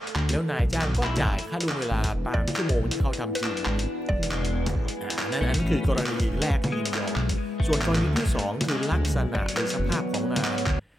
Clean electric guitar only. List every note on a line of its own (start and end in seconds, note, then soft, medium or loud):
1.03 1.44 E4 medium
3.44 4.64 D4 medium
4.31 4.93 G#3 medium
5.41 6.61 A3 medium
5.60 6.72 C#4 medium
6.72 7.92 G#3 medium
7.60 8.43 A3 medium
8.69 9.89 G#3 medium
9.35 10.55 F#3 medium